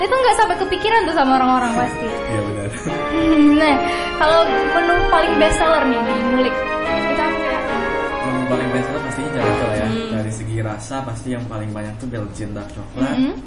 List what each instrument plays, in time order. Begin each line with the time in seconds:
Already playing: harp C#3 F4, trombone section F3 A#3, french horn section C#4, cor anglais C#4, viola section C#5, clarinet C#5, violin section C#6
0.09 harp A#3, viola section A#4
0.29 harp G#3, french horn section F4, cor anglais F4, clarinet F5, flute F5, violin section F6
0.49 double bass section C2, cello section C3, harp C3, trombone section F#3 G#3, violin section F#4 G#4 G#6, french horn section G#4, cor anglais G#4, viola section C5, clarinet G#5, flute G#5
0.70 harp F#4
0.90 harp G#3
1.09 harp F#3, french horn section F#4, cor anglais F#4, clarinet F#5, flute F#5, violin section F#6
1.27 double bass section C#2, cello section C#3, harp C#3, trombone section F3 G#3, french horn section F4, violin section F4 G#4 F6, cor anglais F4, viola section G#4, clarinet F5, flute F5
1.50 harp F4
1.68 harp G#3, french horn section D#4, cor anglais D#4, viola section A#4, flute D#5, clarinet D#5, violin section D#6
1.90 harp C#4
2.08 double bass section G#1, cello section G#2, trombone section F3 G#3, harp G#3, french horn section C#4, cor anglais C#4, violin section F4 G#4 C#6, flute C#5, clarinet C#5
2.30 harp F4
2.48 harp G#3, viola section G#4
2.69 harp C#4
2.87 double bass section D2, cello section D3, harp D3, trombone section F3 G#3, french horn section D4, cor anglais D4, violin section F4 G#4 D6, clarinet D5, flute D5
3.08 harp F4
3.28 harp G#3
3.47 harp D4
3.66 double bass section D2, cello section D3, harp D3, french horn section F4, violin section F4 G#4 F6, cor anglais F4, viola section D5, clarinet F5, flute F5
4.06 harp G#3
4.25 harp D4, french horn section G#4, cor anglais G#4, clarinet G#5, flute G#5, violin section G#6
4.45 double bass section D#2, timpani D#3, cello section D#3, harp D#3, trombone section D#3 C#4, violin section C#4 A#4 G6, french horn section G4, cor anglais G4, viola section C5, clarinet G5, flute G5
4.66 harp D#4
4.85 harp C#4, viola section A#4
5.06 harp A#3
5.24 double bass section G#1, cello section G#2, harp G#2, timpani G#2, trombone section C4, violin section C4 G#4 G#6, french horn section G#4, cor anglais G#4, viola section C5, clarinet G#5, flute G#5
5.46 harp D#4
5.64 cor anglais A#3, french horn section A#3, harp C4, clarinet A#4, flute A#4, viola section D#5, violin section A#5
5.85 harp D#3
6.05 double bass section G#1, harp G#2, cello section G#2, trombone section G#3, cor anglais C4, french horn section C4, violin section D#4 G#4 C6, viola section C5, clarinet C5, flute C5
6.26 harp F#4
6.45 harp D#4, viola section D#5
6.65 harp D#3, french horn section D#4, cor anglais D#4, clarinet D#5, flute D#5, violin section D#6
6.85 cello section C#2, double bass section C#2, trombone section C#3, harp C#3, violin section C#4 G#4 E6, cor anglais E4, french horn section E4, clarinet E5, flute E5, viola section E5
7.26 harp C#4, viola section C#5
7.46 french horn section C4, cor anglais C4, clarinet C5, flute C5, violin section C6
7.67 double bass section D#2, cello section D#2, timpani D#3, harp D#3, french horn section A#3, cor anglais A#3, violin section C#4 G#4 A#5, clarinet A#4, flute A#4
7.89 harp D#4
8.08 french horn section G#3, cor anglais G#3, harp C#4, clarinet G#4, flute G#4, violin section G#5
8.29 french horn section F3, cor anglais F3, harp A#3, clarinet F4, flute F4, violin section F5
8.51 cello section D#2, double bass section D#2, timpani D#3, harp D#3, french horn section G3, cor anglais G3, trombone section A#3, violin section C#4 D#4 G5, clarinet G4, flute G4
8.59 timpani D#3
8.67 timpani D#3
8.74 timpani D#3, harp D#4
8.83 timpani D#3
8.91 timpani D#3, french horn section A#3, clarinet A#4
8.95 timpani D#3, cor anglais A#3, harp C#4, flute A#4, viola section A#4, violin section A#5
9.07 timpani D#3
9.15 timpani D#3, harp A#3
9.23 timpani D#3
9.32 harp G#2, timpani D#3
9.37 double bass section G#1, cello section G#2, timpani G#2, trombone section D#3 C4, viola section D#3 G#3, harp G#3 C4, violin section C4 D#4 G#5, cor anglais G#4, clarinet G#4, flute G#5, concert bass drum, crash
9.41 french horn section G#3, harp D#4 G#4
9.46 harp D#5